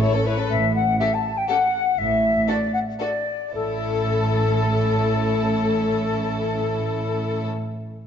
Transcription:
0.00 0.30 A1 medium
0.00 0.30 A2 medium
0.00 0.12 A3 soft
0.00 0.12 E4 soft
0.00 0.26 A4 soft
0.00 0.26 C#5 medium
0.00 0.13 C#5 soft
0.13 0.26 C#4 soft
0.13 0.26 A4 soft
0.26 0.38 A3 soft
0.26 0.38 E4 soft
0.26 0.50 B4 soft
0.26 0.38 C#5 soft
0.38 0.50 C#4 soft
0.38 0.51 A4 soft
0.51 0.91 A1 soft
0.51 0.91 A2 soft
0.51 0.73 E5 medium
0.76 0.99 F#5 soft
0.99 1.09 C#4 soft
0.99 1.09 G4 soft
0.99 1.09 A4 soft
0.99 1.11 E5 medium
1.13 1.37 A5 medium
1.37 1.49 G5 medium
1.49 1.58 C#4 soft
1.49 1.57 G4 soft
1.49 1.57 A4 soft
1.49 1.97 F#5 medium
1.97 2.39 A1 soft
1.97 2.39 A2 soft
1.97 2.48 E5 medium
2.48 2.56 D4 soft
2.48 2.57 F#4 soft
2.48 2.57 A4 soft
2.48 2.74 D5 soft
2.74 2.80 F#5 soft
3.00 3.08 D4 soft
3.00 3.09 F#4 soft
3.00 3.08 A4 soft
3.00 3.53 D5 soft
3.53 7.47 A1 soft
3.53 7.47 A2 soft
3.53 7.47 C#4 soft
3.53 7.48 E4 soft
3.53 7.47 A4 soft
3.53 7.48 A4 soft

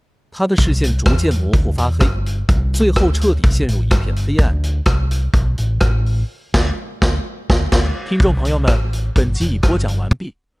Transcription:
0.58 0.99 C2 loud
0.58 kick loud
0.58 closed hi-hat medium
0.84 closed hi-hat medium
1.05 1.46 E2 medium
1.05 kick loud
1.05 cross-stick loud
1.05 closed hi-hat medium
1.31 closed hi-hat medium
1.53 1.75 D2 medium
1.53 kick loud
1.53 closed hi-hat medium
1.78 1.98 E2 medium
1.78 closed hi-hat medium
2.00 2.41 G1 medium
2.00 kick loud
2.00 cross-stick medium
2.00 closed hi-hat medium
2.26 closed hi-hat medium
2.49 2.96 C2 loud
2.49 kick loud
2.49 closed hi-hat medium
2.74 closed hi-hat loud
2.96 3.36 D2 medium
2.96 kick loud
2.96 cross-stick loud
2.96 closed hi-hat medium
3.21 closed hi-hat medium
3.44 3.65 C2 medium
3.44 kick loud
3.44 closed hi-hat medium
3.68 3.87 A1 medium
3.68 closed hi-hat medium
3.91 4.32 G1 medium
3.91 kick loud
3.91 cross-stick loud
3.91 closed hi-hat medium
4.16 closed hi-hat medium
4.38 4.79 D2 loud
4.38 kick loud
4.38 closed hi-hat medium
4.64 closed hi-hat medium
4.85 5.27 C2 medium
4.85 kick loud
4.85 cross-stick loud
4.85 closed hi-hat medium
5.11 closed hi-hat medium
5.33 5.55 B1 medium
5.33 kick loud
5.33 closed hi-hat medium
5.58 5.78 A1 medium
5.58 closed hi-hat medium
5.80 6.22 A1 loud
5.80 kick loud
5.80 cross-stick loud
5.80 closed hi-hat medium
6.06 open hi-hat soft
6.54 6.70 D2 loud
6.54 kick loud
6.54 snare loud
6.54 crash medium
7.02 7.17 D2 loud
7.02 kick loud
7.02 snare loud
7.50 7.65 D2 loud
7.50 kick loud
7.50 snare loud
7.72 7.89 D2 loud
7.72 kick medium
7.72 snare loud
7.72 crash medium
8.20 8.68 C2 loud
8.20 kick loud
8.20 closed hi-hat medium
8.45 closed hi-hat medium
8.67 9.08 A1 medium
8.67 kick loud
8.67 cross-stick loud
8.67 closed hi-hat medium
8.93 closed hi-hat medium
9.16 9.37 G1 medium
9.16 kick loud
9.16 closed hi-hat medium
9.40 9.60 F1 medium
9.40 closed hi-hat medium
9.63 10.04 G1 medium
9.63 kick loud
9.63 cross-stick medium
9.63 closed hi-hat medium
9.88 closed hi-hat medium

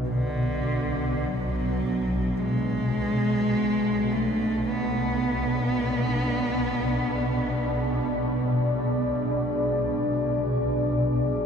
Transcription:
0.00 11.45 B1 medium
0.00 11.45 B2 medium
0.00 11.45 B3 medium
0.00 11.45 D4 medium
0.00 1.22 F#4 medium
0.00 4.56 C#5 medium
0.09 1.25 D3 medium
0.87 11.45 G#4 medium
1.23 2.40 F#3 medium
2.38 4.13 G#3 medium
4.12 4.71 A3 medium
4.20 11.45 D5 medium
4.69 8.13 B3 medium

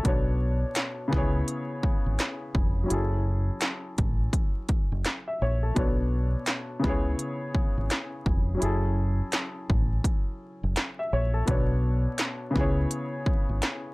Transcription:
0.03 0.63 B1 loud
0.03 1.11 B2 medium
0.03 1.09 B3 medium
0.03 1.12 D4 medium
0.03 1.13 A4 medium
0.03 kick loud
0.03 closed hi-hat medium
0.08 1.13 C#5 medium
0.75 snare loud
0.75 clap medium
0.75 closed hi-hat medium
1.08 2.85 C#3 medium
1.08 2.86 B3 medium
1.13 1.42 C#2 loud
1.13 2.87 E4 medium
1.13 2.89 G#4 medium
1.13 kick medium
1.13 snare soft
1.18 2.90 C#5 medium
1.48 closed hi-hat medium
1.83 kick medium
2.06 2.17 G#1 medium
2.19 snare loud
2.19 clap medium
2.19 closed hi-hat medium
2.55 2.84 F1 medium
2.55 kick loud
2.83 5.69 F#3 medium
2.83 5.70 C#4 medium
2.88 3.49 F#1 loud
2.88 5.71 E4 medium
2.88 5.01 G#4 medium
2.88 closed hi-hat medium
2.93 5.02 A4 medium
3.61 snare loud
3.61 clap medium
3.61 closed hi-hat medium
3.98 4.27 A1 medium
3.98 kick medium
3.98 closed hi-hat medium
4.33 kick medium
4.33 closed hi-hat medium
4.69 kick medium
4.69 closed hi-hat medium
4.92 5.03 F#1 medium
5.05 snare loud
5.05 clap medium
5.05 closed hi-hat medium
5.28 5.40 E5 medium
5.42 5.70 A#1 medium
5.42 5.62 C#5 medium
5.63 5.76 A4 medium
5.74 6.35 B1 loud
5.74 6.83 B2 medium
5.74 6.80 B3 medium
5.74 6.84 D4 medium
5.74 6.84 A4 medium
5.74 kick loud
5.74 closed hi-hat medium
5.79 6.85 C#5 medium
6.46 snare loud
6.46 clap medium
6.46 closed hi-hat medium
6.79 8.56 C#3 medium
6.79 8.58 B3 medium
6.84 7.13 C#2 loud
6.84 8.58 E4 medium
6.84 8.60 G#4 medium
6.84 kick medium
6.84 snare soft
6.89 8.61 C#5 medium
7.19 closed hi-hat medium
7.55 kick medium
7.77 7.88 G#1 medium
7.90 snare loud
7.90 clap medium
7.90 closed hi-hat medium
8.26 8.55 F1 medium
8.26 kick medium
8.55 11.40 F#3 medium
8.55 11.41 C#4 medium
8.60 9.20 F#1 loud
8.60 11.43 E4 medium
8.60 10.72 G#4 medium
8.60 closed hi-hat medium
8.65 10.74 A4 medium
9.32 snare loud
9.32 clap loud
9.32 closed hi-hat medium
9.70 9.99 A1 medium
9.70 kick medium
10.04 kick medium
10.04 closed hi-hat loud
10.63 10.74 F#1 medium
10.76 snare loud
10.76 clap medium
10.76 closed hi-hat medium
10.99 11.12 E5 medium
11.13 11.42 A#1 medium
11.13 11.34 C#5 medium
11.34 11.48 A4 medium
11.45 12.06 B1 loud
11.45 12.54 B2 medium
11.45 12.52 B3 medium
11.45 12.55 D4 medium
11.45 12.56 A4 medium
11.45 kick loud
11.45 closed hi-hat medium
11.51 12.56 C#5 medium
12.18 snare loud
12.18 clap medium
12.18 closed hi-hat medium
12.51 13.93 C#3 medium
12.51 13.93 B3 medium
12.56 12.85 C#2 loud
12.56 13.93 E4 medium
12.56 13.93 G#4 medium
12.56 kick medium
12.56 snare soft
12.61 13.93 C#5 medium
12.91 closed hi-hat medium
13.26 kick medium
13.49 13.60 G#1 medium
13.62 snare loud
13.62 clap medium
13.62 closed hi-hat medium

